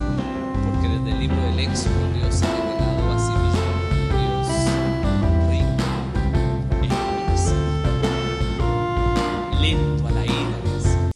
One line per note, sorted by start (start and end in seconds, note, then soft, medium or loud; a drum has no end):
0.00 0.20 D4 medium
0.08 0.17 C2 medium
0.08 snare soft
0.08 closed hi-hat soft
0.16 0.36 E3 medium
0.16 0.37 G3 medium
0.16 0.37 C4 medium
0.16 1.67 C4 medium
0.16 0.38 E4 medium
0.16 0.37 G4 medium
0.16 0.38 G4 medium
0.16 0.38 C5 medium
0.16 snare loud
0.16 closed hi-hat medium
0.36 muted picked electric bass stroke soft
0.53 0.71 G2 medium
0.53 0.64 E3 medium
0.53 0.64 G3 medium
0.53 0.65 C4 medium
0.53 0.65 G4 medium
0.53 kick medium
0.53 closed hi-hat medium
0.73 0.90 E2 medium
0.73 0.93 E3 medium
0.73 0.93 G3 medium
0.73 0.93 C4 medium
0.73 0.94 G4 medium
0.73 kick medium
0.73 closed hi-hat medium
0.92 1.08 C2 medium
1.10 1.21 E3 medium
1.10 1.21 G3 medium
1.10 1.21 C4 medium
1.10 1.21 G4 medium
1.10 kick medium
1.10 closed hi-hat medium
1.20 1.29 D2 medium
1.20 snare soft
1.29 1.62 E2 medium
1.29 1.49 E3 loud
1.29 1.49 G3 loud
1.29 1.49 C4 medium
1.29 1.49 E4 medium
1.29 1.50 G4 medium
1.29 1.50 G4 loud
1.29 1.50 C5 medium
1.29 snare medium
1.50 snare medium
1.66 1.75 F#1 medium
1.66 1.76 E3 loud
1.66 1.76 G3 loud
1.66 1.77 C4 loud
1.66 1.77 G4 loud
1.66 snare medium
1.77 snare medium
1.84 2.27 F1 loud
1.84 2.04 F3 loud
1.84 2.05 A3 medium
1.84 2.05 C4 loud
1.84 2.05 A4 loud
1.84 kick loud
1.84 crash medium
1.84 tambourine medium
2.21 2.32 F3 medium
2.21 2.33 A3 medium
2.21 2.33 C4 medium
2.21 2.33 A4 loud
2.21 kick loud
2.21 closed hi-hat medium
2.33 2.41 F1 medium
2.33 closed hi-hat soft
2.41 2.61 F3 medium
2.41 2.61 A3 medium
2.41 2.61 C4 medium
2.41 3.03 E4 medium
2.41 2.61 F4 medium
2.41 2.62 A4 medium
2.41 2.62 C5 medium
2.41 snare loud
2.41 clap loud
2.41 closed hi-hat loud
2.41 tambourine loud
2.61 muted picked electric bass stroke soft
2.78 2.96 C2 medium
2.78 2.89 F3 medium
2.78 2.89 A3 medium
2.78 2.89 C4 medium
2.78 2.90 A4 medium
2.78 kick medium
2.78 closed hi-hat medium
2.78 tambourine soft
2.96 3.31 A1 medium
2.96 3.17 F3 medium
2.96 3.17 A3 medium
2.96 3.17 C4 medium
2.96 3.17 A4 loud
2.96 kick medium
2.96 closed hi-hat medium
2.96 tambourine soft
3.01 3.57 F4 medium
3.34 3.84 F1 medium
3.34 3.44 F3 medium
3.34 3.45 A3 medium
3.34 3.45 C4 medium
3.34 3.45 A4 medium
3.34 kick medium
3.34 closed hi-hat medium
3.34 tambourine medium
3.45 snare soft
3.53 3.73 F3 medium
3.53 3.73 A3 medium
3.53 3.73 C4 medium
3.53 3.74 C4 medium
3.53 3.74 F4 medium
3.53 3.74 A4 loud
3.53 3.74 A4 medium
3.53 4.14 A4 loud
3.53 3.74 C5 medium
3.53 snare loud
3.53 clap medium
3.53 closed hi-hat medium
3.53 tambourine medium
3.90 4.08 C#2 medium
3.90 4.00 F3 medium
3.90 4.01 A3 medium
3.90 4.01 C4 medium
3.90 4.01 A4 medium
3.90 kick medium
3.90 closed hi-hat medium
3.90 tambourine medium
4.09 4.51 C2 loud
4.09 4.29 E3 medium
4.09 4.29 G3 medium
4.09 4.29 C4 medium
4.09 4.30 G4 loud
4.09 4.49 G4 loud
4.09 kick loud
4.09 closed hi-hat medium
4.09 tambourine medium
4.46 4.57 E3 medium
4.46 4.57 G3 medium
4.46 4.57 C4 medium
4.46 5.05 E4 loud
4.46 4.58 G4 medium
4.46 closed hi-hat medium
4.46 tambourine soft
4.57 4.97 C2 loud
4.57 closed hi-hat soft
4.65 4.85 E3 medium
4.65 4.85 G3 medium
4.65 4.86 C4 medium
4.65 4.86 E4 loud
4.65 4.86 G4 medium
4.65 4.86 G4 loud
4.65 4.86 C5 medium
4.65 snare loud
4.65 clap loud
4.65 closed hi-hat medium
4.65 tambourine loud
5.03 5.20 G2 medium
5.03 5.13 E3 medium
5.03 5.13 G3 medium
5.03 5.13 C4 medium
5.03 5.24 D4 medium
5.03 5.14 G4 medium
5.03 kick medium
5.03 closed hi-hat medium
5.03 tambourine medium
5.22 5.55 E2 medium
5.22 5.41 E3 medium
5.22 5.42 G3 medium
5.22 5.42 C4 medium
5.22 5.78 E4 medium
5.22 5.42 G4 loud
5.22 kick medium
5.22 closed hi-hat medium
5.22 tambourine soft
5.41 closed hi-hat medium
5.59 6.08 C2 medium
5.59 5.69 E3 medium
5.59 5.69 G3 medium
5.59 5.70 C4 medium
5.59 5.70 G4 medium
5.59 kick loud
5.59 closed hi-hat medium
5.59 tambourine medium
5.78 5.97 E3 medium
5.78 5.98 G3 medium
5.78 5.98 C4 medium
5.78 5.98 E4 medium
5.78 5.98 G4 medium
5.78 5.98 A4 medium
5.78 5.98 C5 loud
5.78 snare loud
5.78 clap loud
5.78 closed hi-hat medium
5.78 tambourine loud
6.14 6.32 C#2 medium
6.14 6.25 E3 medium
6.14 6.25 G3 medium
6.14 6.26 C4 medium
6.14 6.26 G4 loud
6.14 kick medium
6.14 closed hi-hat medium
6.14 tambourine medium
6.33 6.75 C2 loud
6.33 6.53 F3 loud
6.33 6.53 A3 loud
6.33 6.54 C4 loud
6.33 6.54 A4 loud
6.33 kick loud
6.33 closed hi-hat medium
6.33 tambourine medium
6.70 6.81 F3 loud
6.70 6.81 A3 medium
6.70 6.81 C4 medium
6.70 6.82 A4 loud
6.70 kick medium
6.70 closed hi-hat medium
6.81 6.90 C2 medium
6.81 closed hi-hat soft
6.90 7.10 F3 medium
6.90 7.10 A3 medium
6.90 7.10 C4 medium
6.90 7.10 F4 medium
6.90 7.47 G4 medium
6.90 7.10 A4 loud
6.90 7.11 A4 medium
6.90 7.10 C5 loud
6.90 snare loud
6.90 clap loud
6.90 closed hi-hat medium
6.90 tambourine loud
7.10 muted picked electric bass stroke soft
7.26 7.44 F2 medium
7.26 7.37 F3 medium
7.26 7.37 A3 medium
7.26 7.38 C4 medium
7.26 7.38 A4 medium
7.26 kick medium
7.26 closed hi-hat medium
7.26 tambourine soft
7.46 7.79 D2 medium
7.46 7.66 F3 medium
7.46 7.66 A3 medium
7.46 7.66 C4 medium
7.46 8.02 A4 medium
7.46 7.67 C5 medium
7.46 kick medium
7.46 closed hi-hat medium
7.46 tambourine soft
7.66 closed hi-hat medium
7.83 8.33 C2 medium
7.83 7.93 F3 medium
7.83 7.94 A3 medium
7.83 7.94 C4 medium
7.83 7.94 F4 medium
7.83 7.94 C5 medium
7.83 7.93 D5 medium
7.83 kick medium
7.83 closed hi-hat medium
7.83 tambourine medium
7.94 8.03 E4 medium
7.94 8.03 C5 medium
8.02 8.22 F3 medium
8.02 8.22 A3 medium
8.02 8.22 C4 medium
8.02 8.21 C4 medium
8.02 8.22 F4 medium
8.02 8.61 A4 loud
8.02 8.21 A4 medium
8.02 8.23 A4 medium
8.02 8.23 C5 loud
8.02 snare loud
8.02 clap loud
8.02 closed hi-hat medium
8.02 tambourine loud
8.22 8.58 A3 medium
8.22 8.58 F4 medium
8.39 8.57 B1 medium
8.39 8.49 F3 medium
8.39 8.50 A3 medium
8.39 8.50 C4 medium
8.39 8.50 A4 medium
8.39 kick medium
8.39 closed hi-hat medium
8.39 tambourine medium
8.58 9.00 A#1 loud
8.58 8.78 F3 loud
8.58 8.78 A#3 medium
8.58 8.79 D4 medium
8.58 9.72 F4 loud
8.58 8.79 A#4 loud
8.58 kick loud
8.58 closed hi-hat medium
8.58 tambourine medium
8.95 9.06 F3 medium
8.95 9.06 A#3 medium
8.95 9.07 D4 medium
8.95 9.07 A#4 medium
8.95 kick medium
8.95 closed hi-hat medium
8.95 tambourine soft
9.06 9.14 A#1 medium
9.06 closed hi-hat soft
9.15 9.34 F3 medium
9.15 9.35 A#3 medium
9.15 9.35 D4 medium
9.15 9.35 F4 medium
9.15 9.35 A#4 loud
9.15 9.35 A#4 medium
9.15 9.35 D5 loud
9.15 snare loud
9.15 clap loud
9.15 closed hi-hat medium
9.15 tambourine loud
9.34 muted picked electric bass stroke soft
9.52 9.69 F2 medium
9.52 9.62 F3 medium
9.52 9.63 A#3 medium
9.52 9.63 D4 medium
9.52 9.63 F4 loud
9.52 kick medium
9.52 closed hi-hat medium
9.52 tambourine soft
9.71 10.04 D2 medium
9.71 9.90 F3 loud
9.71 9.91 A#3 loud
9.71 9.91 D4 medium
9.71 9.91 A#4 loud
9.71 kick medium
9.71 closed hi-hat medium
9.71 tambourine soft
10.08 10.58 A#1 medium
10.08 10.18 F3 medium
10.08 10.19 A#3 medium
10.08 10.19 D4 medium
10.08 10.19 A#4 medium
10.08 kick medium
10.08 closed hi-hat medium
10.08 tambourine medium
10.27 10.47 F3 medium
10.27 10.47 A#3 medium
10.27 10.47 D4 medium
10.27 10.47 F4 medium
10.27 10.47 A#4 medium
10.27 10.48 A#4 loud
10.27 10.48 D5 medium
10.27 snare loud
10.27 clap medium
10.27 closed hi-hat medium
10.27 tambourine medium
10.64 10.81 F#1 medium
10.64 10.74 F3 medium
10.64 10.75 A#3 medium
10.64 10.75 D4 medium
10.64 10.75 A#4 medium
10.64 closed hi-hat medium
10.64 tambourine medium
10.84 11.12 F1 loud
10.84 11.03 F3 loud
10.84 11.04 A3 medium
10.84 11.04 C4 loud
10.84 11.04 A4 loud
10.84 kick loud
10.84 closed hi-hat medium
10.84 tambourine medium